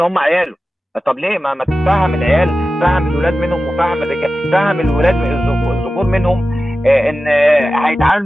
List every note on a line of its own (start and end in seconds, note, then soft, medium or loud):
1.68 2.23 D#2 medium
1.68 2.45 D#3 medium
1.68 2.32 F#4 medium
2.07 2.84 A#3 soft
2.27 2.64 D#2 medium
2.27 3.11 G#4 medium
2.46 4.00 D#3 soft
2.85 3.66 C#2 medium
2.85 4.40 A#3 soft
3.09 3.30 A#4 medium
3.28 3.90 C5 medium
3.66 4.80 D#2 medium
3.88 4.68 A#4 medium
4.44 4.82 D#3 soft
4.66 4.85 F#4 medium
4.83 5.39 A#1 medium
4.83 5.21 A#3 medium
4.83 6.39 F4 medium
5.23 5.60 A#3 soft
5.43 5.80 A#1 medium
5.62 6.01 A#3 soft
6.02 7.96 G#1 medium
6.02 7.56 A#3 soft
7.59 7.98 A#3 soft
7.99 8.10 D#2 medium
7.99 8.10 D#3 medium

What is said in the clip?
هم عياله. طب ليه؟ ما ما تفهم العيال فهم الولاد منهم وفهم الرجال فهم الولاد الذكور منهم آه، إن هيتعامل